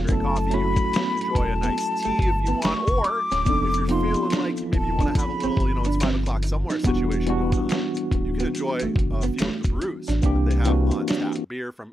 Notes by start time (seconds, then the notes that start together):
Already playing: F3 A3 B3 C#4 G#4
0.08 F#1 F#3 A3 B3 C#4 E4 A5, kick, closed hi-hat, maracas
0.12 A4
0.36 closed hi-hat, maracas
0.50 F#3 A3 C#4 E4 B5, closed hi-hat
0.54 F#4
0.76 kick, closed hi-hat, maracas
0.93 B3, finger snap, snare, closed hi-hat, maracas
1.17 closed hi-hat, maracas
1.35 E1 A5, muted clean electric guitar stroke, kick, closed hi-hat
1.63 B3, closed hi-hat, maracas
1.78 closed hi-hat, maracas
2.03 G1 A3, closed hi-hat, maracas
2.19 G1, muted clean electric guitar stroke, kick, closed hi-hat
2.46 B3, closed hi-hat, maracas
2.62 F#1 A3 C#6, finger snap, snare, closed hi-hat, maracas
2.87 F#1, kick, closed hi-hat, maracas
3.04 D6, muted clean electric guitar stroke, closed hi-hat
3.31 D1 C#4, snare, closed hi-hat, maracas
3.45 F1 F3 B3 C4 D4 D#4 A4, kick, closed hi-hat, maracas
3.73 closed hi-hat, maracas
3.88 F3 B3 C4 D#4 C6, closed hi-hat
3.92 F4
4.14 closed hi-hat, maracas
4.30 D4, finger snap, snare, closed hi-hat, maracas
4.57 closed hi-hat, maracas
4.73 D#1 A5, muted clean electric guitar stroke, kick, closed hi-hat
4.99 D4, kick, closed hi-hat, maracas
5.15 B5, kick, closed hi-hat, maracas
5.40 G1 C4, closed hi-hat, maracas
5.57 G1, muted clean electric guitar stroke, kick, closed hi-hat
5.84 D4, closed hi-hat, maracas
6.00 C4, finger snap, snare, closed hi-hat, maracas
6.26 closed hi-hat, maracas
6.43 muted clean electric guitar stroke, closed hi-hat
6.70 D#4, snare, closed hi-hat, maracas
6.83 E1 E3 G3 B3 D4 F#4, kick, closed hi-hat, maracas
7.12 closed hi-hat, maracas
7.26 E3 G3 B3 D4 F#4, closed hi-hat
7.52 kick, closed hi-hat, maracas
7.69 B3, finger snap, snare, closed hi-hat, maracas
7.94 closed hi-hat, maracas
8.11 D1, muted clean electric guitar stroke, kick, closed hi-hat
8.39 B3, closed hi-hat, maracas
8.55 closed hi-hat, maracas
8.79 F#1 A3, closed hi-hat, maracas
8.96 F#1, muted clean electric guitar stroke, kick, closed hi-hat
9.21 B3, closed hi-hat, maracas
9.39 E1 A3, finger snap, snare, closed hi-hat, maracas
9.63 E1, kick, closed hi-hat, maracas
9.82 muted clean electric guitar stroke, closed hi-hat
10.07 A1 D4, snare, closed hi-hat, maracas
10.22 C2 E3 A#3 C4 D4 G4, kick, closed hi-hat, maracas
10.51 closed hi-hat, maracas
10.64 E3 A#3 C4 D4, closed hi-hat, maracas
10.69 F#4
10.91 closed hi-hat, maracas
11.08 D4, finger snap, snare, closed hi-hat, maracas
11.32 closed hi-hat, maracas